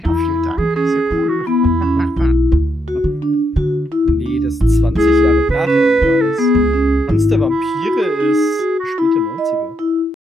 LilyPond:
<<
  \new Staff \with { instrumentName = "Clarinet" } { \time 7/8 \key e \major \tempo 4 = 85 e'8. gis'16 gis'8. fis'16 e'4 r8 | r2. r8 | gis'8. b'16 b'8. a'16 gis'4 r8 | e'8. gis'4 fis'16 e'4 r8 | }
  \new Staff \with { instrumentName = "Vibraphone" } { \time 7/8 \key e \major e'4 cis'8 e'8 b8 cis'8 e'8~ | e'8 fis'8 d'8 fis'8 e'8 d'8 e'8 | e'4 cis'8 e'8 b8 cis'8 e'8~ | e'8 fis'8 dis'8 fis'8 e'8 dis''8 e'8 | }
  \new Staff \with { instrumentName = "Upright bass" } { \clef bass \time 7/8 \key e \major e,8. e8 r16 e8 r16 e,8. b,,8 | d,8. d8 r16 d8 r16 d,8. a,,8 | cis,8. cis8 r16 cis8 r16 cis,8. gis,,8 | r2. r8 | }
>>